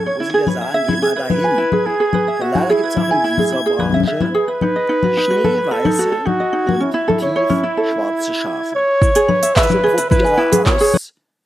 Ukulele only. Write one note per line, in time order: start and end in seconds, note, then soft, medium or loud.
0.06 0.15 C#5 medium
0.20 0.28 E4 medium
0.34 0.47 G#4 medium
0.48 0.60 B4 medium
0.61 0.70 E5 medium
0.74 0.87 E5 medium
0.88 1.01 E4 medium
1.02 1.15 G#4 medium
1.16 1.29 B4 medium
1.31 1.43 E4 medium
1.44 1.57 G#5 medium
1.58 1.71 E4 medium
1.73 1.85 G#4 medium
1.86 1.94 E4 medium
2.00 2.12 G#4 medium
2.14 2.26 B4 medium
2.28 2.35 E5 medium
2.41 2.54 E5 medium
2.55 2.68 E4 medium
2.70 2.82 G#4 medium
2.84 2.95 B4 medium
2.97 3.09 E4 medium
3.11 3.23 G#5 medium
3.24 3.36 E4 medium
3.39 3.51 G#4 medium
3.52 3.60 E4 medium
3.66 3.78 G#4 medium
3.80 3.92 B4 medium
3.94 4.01 E5 medium
4.07 4.19 E5 medium
4.21 4.33 E4 medium
4.35 4.47 G#4 medium
4.48 4.60 B4 medium
4.62 4.74 D#4 medium
4.76 4.88 D#5 medium
4.89 5.01 D#4 medium
5.04 5.15 F#4 medium
5.17 5.25 D#4 medium
5.30 5.43 F#4 medium
5.44 5.57 A4 medium
5.58 5.66 B4 medium
5.71 5.84 B4 medium
5.85 5.98 D#4 medium
5.99 6.11 F#4 medium
6.12 6.25 A4 medium
6.25 6.38 D#4 medium
6.40 6.52 D#5 medium
6.53 6.66 D#4 medium
6.67 6.80 F#4 medium
6.80 6.89 C#4 medium
6.94 7.07 E4 medium
7.08 7.21 A4 medium
7.22 7.30 C#5 medium
7.36 7.49 C#5 medium
7.50 7.62 C#4 medium
7.63 7.76 E4 medium
7.77 7.90 A4 medium
9.01 9.09 E4 medium
9.16 9.28 G#4 loud
9.28 9.41 B4 loud
9.43 9.51 E5 medium
9.57 9.69 E5 loud
9.70 9.82 E4 medium
9.83 9.96 G#4 loud
9.98 10.10 B4 medium
10.11 10.24 E4 medium
10.24 10.37 G#5 medium
10.38 10.51 E4 loud
10.52 10.65 G#4 medium
10.67 10.75 E4 medium
10.81 10.93 G#4 loud
10.94 10.97 B4 medium